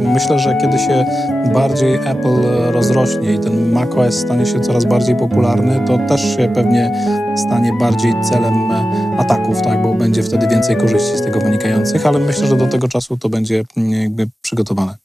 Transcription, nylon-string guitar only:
\new Staff \with { instrumentName = "Nylon-string guitar" } { \time 3/4 \key e \mixolydian \tempo 4 = 71 cis16 cis'16 a16 e'16 cis'16 d'16 cis'16 a16 d16 a16 b16 a16 | e16 gis16 b16 gis16 b16 cis'16 gis16 b16 gis16 b16 gis16 b16 | \key fis \minor gis,16 gis16 b16 cis'16 gis16 a16 gis16 b16 gis16 cis'16 gis16 b16 | a,16 fis16 a16 fis'16 fis16 gis16 fis16 a16 fis16 fis'16 fis16 a16 |
b,16 b16 gis16 gis'16 b16 cis'16 b16 gis16 cis16 cis'16 gis16 eis'16 | }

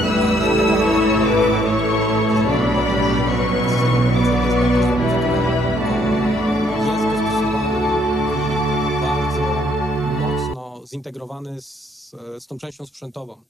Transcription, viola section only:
\new Staff \with { instrumentName = "Viola section" } { \time 3/4 \key d \major \tempo 4 = 71 << { e'2 e'4 | d'4 cis'4 b4 | d'4 d'4 e'4 | fis'2~ fis'8. r16 | } \\ { g4 e4 a4 | fis8 g8 fis8 e8 fis4 | g4 a4 a4 | a2~ a8. r16 | } >> }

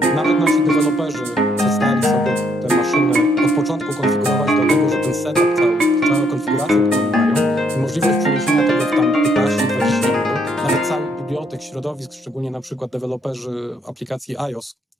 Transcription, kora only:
<<
  \new Staff \with { instrumentName = "Kora" } { \time 12/8 \key f \dorian \tempo 4. = 90 <aes' bes'>8 f'8 d''4. f'4 ees''8 aes'4 c''4 | aes'4 d''4. f'4 ees''8 aes'4 c''4 | aes'8 f'8 d''4. f'4 ees''8 aes'4 c''4~ | c''8 f''16 g''16 aes''16 c''16 d''16 ees''16 d''16 ees''16 f''16 ees''16 d''16 c''16 d''16 c''16 bes'16 c''16 bes'16 aes'16 aes'16 g'16 f'16 ees'16~ |
ees'16 r1 r4. r16 | }
  \new Staff \with { instrumentName = "Kora" } { \clef bass \time 12/8 \key f \dorian f4 r8 f'4 r8 aes,4 r8 ees4 r8 | f4 r8 f'4 r8 aes,4 r8 ees4 r8 | f4 r8 f'4 r8 aes,4 r8 ees4 r8 | f4 r8 f'4 r8 aes,4 r8 ees4 r8 |
<f f' f''>1. | }
>>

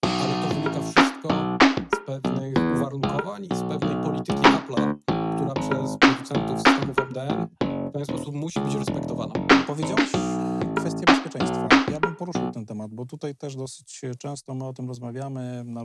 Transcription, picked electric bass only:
\new Staff \with { instrumentName = "Picked electric bass" } { \clef bass \time 4/4 \key a \major \tempo 4 = 95 b,,8. a,,8. r8 b,,8 r4 b,,16 r16 | e,8 r16 cis,16 r8 b,,8 b,,8. cis,8 r16 d,16 r16 | a,,8. gis,,8. r8 a,,8 r4 a,,16 r16 | fis,,8 r16 e,,16 r8 cis,8 e,,8. fis,,8 r16 gis,,16 r16 |
b,,8. a,,8. r8 b,,8 r4 b,,16 r16 | }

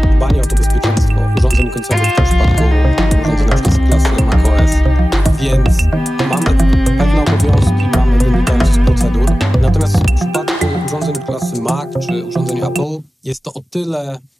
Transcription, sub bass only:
\new Staff \with { instrumentName = "Sub bass" } { \clef bass \time 4/4 \key f \lydian \tempo 4 = 112 aes,,8. aes,,8. aes,4~ aes,16 c,16 r8 aes,16 r16 | c,8. c,8. g,,4~ g,,16 c,8. g,,16 r16 | c,8. c,8. g,,4~ g,,16 ees,16 r4 | g,,8. g,,8. g,4~ g,16 g,,8. f,,16 r16 |
g,,8. g,,8. g,4~ g,16 b,,16 r4 | r1 | }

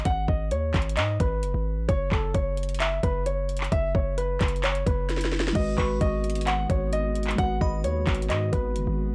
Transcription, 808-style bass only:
\new Staff \with { instrumentName = "808-style bass" } { \clef bass \time 4/4 \key gis \minor \tempo 4 = 131 gis,,8 gis,,8 dis,8 gis,,8 gis,8 gis,,8 fis,,16 gis,,8 a,,16 | fis,,8 fis,,8 fis,,4. fis,,4. | fis,,8 fis,,4 fis,,4 fis,,4. | gis,,8 gis,,8 gis,,4. gis,,4. |
gis,,8 gis,,8 dis,8 gis,,8 gis,8 gis,,8 fis,,16 gis,,8 a,,16 | }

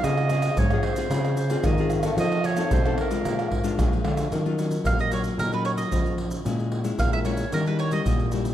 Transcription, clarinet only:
\new Staff \with { instrumentName = "Clarinet" } { \time 4/4 \key bes \minor \tempo 4 = 112 ees''4 des''8 c''4 c''8 ees''8 r8 | ees''8 des''8 c''8 bes'2 r8 | \key ees \minor r1 | r1 | }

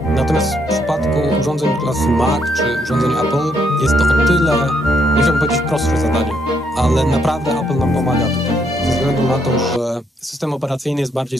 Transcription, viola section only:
\new Staff \with { instrumentName = "Viola section" } { \time 3/4 \key c \minor \tempo 4 = 183 r4 g4 g4 | r4 g4 g4 | \key bes \major r4 g4 g4 | r4 g4 g4 |
r4 bes4 bes4 | r4 bes4 bes4 | r4 bes4 bes4 | r4 bes4 bes4 |
r4 bes4 bes4 | r4 a4 a4 | }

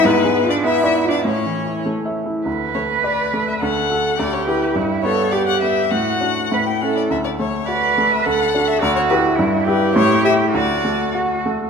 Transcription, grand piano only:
\new Staff \with { instrumentName = "Grand piano" } { \time 2/4 \key d \major \tempo 4 = 103 \tuplet 3/2 { gis,8 gis8 eis'8 b8 d''8 eis'8 } | \tuplet 3/2 { a,8 e8 e'8 a8 e''8 e'8 } | d,8 a8 d''8 a8 | d,8 <fis' a'>8 d,8 <e' g'>8 |
g,8 b8 g'8 b8 | a,8 <d' fis'>8 a,8 <cis' e'>8 | d,8 a8 fis'8 a8 | d,8 <d' fis'>8 d,8 <e' g'>8 |
g,8 <e' g'>8 a,8 <e' g'>8 | d,8 a8 fis'8 a8 | }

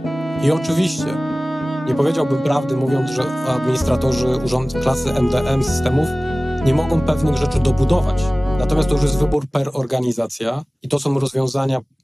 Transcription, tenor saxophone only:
\new Staff \with { instrumentName = "Tenor saxophone" } { \time 6/8 \key e \major \tempo 4. = 64 e'4. dis'4. | cis'4. fis'8 dis'4 | cis'4 r8 b'8 gis'4 | fis'4. e'8 cis'8 b8 |
fis2. | }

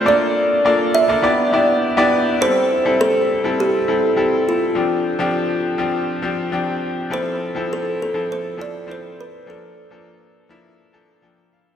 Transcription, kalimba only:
\new Staff \with { instrumentName = "Kalimba" } { \time 4/4 \key a \minor \tempo 4 = 102 d''4 r8 e''2 r8 | c''4 a'4 g'4. f'8~ | f'2~ f'8 r4. | c''4 a'8 a'8 c''8 d''8 c''8 b'8 |
a'2. r4 | }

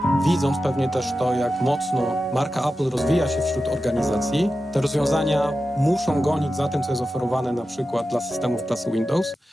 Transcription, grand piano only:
\new Staff \with { instrumentName = "Grand piano" } { \time 3/4 \key fis \major \tempo 4 = 59 fis,4 ais4 <fis' cis''>4 | <dis, ais fis' cis''>4 <cis, ais fis' cis''>4 <cis, b eis' cis''>4 | fis,4 ais4 <fis' cis''>4 | }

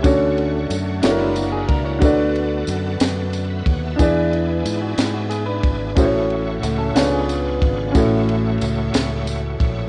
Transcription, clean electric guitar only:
\new Staff \with { instrumentName = "Clean electric guitar" } { \time 6/8 \key fis \minor \tempo 4. = 61 r4. <fis d'>16 <gis e'>16 <ais fis'>16 gis'16 <d' ais'>16 <e' cis''>16~ | <e' cis''>16 r2 r8. | r4 r16 fis'16 <gis e'>16 fis'16 <b gis'>16 <d' b'>8. | r4 <a fis'>16 <cis' a'>8 <b gis'>4~ <b gis'>16 |
r2. | }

